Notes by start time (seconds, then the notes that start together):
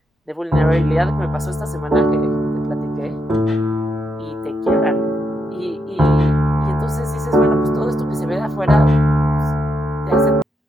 0.52 D2
1.91 A3 D4 F#4
3.30 A2
4.66 A3 C#4 G4
5.99 D2
7.33 A3 D4 F#4
8.68 D2
10.11 A3 C#4 G4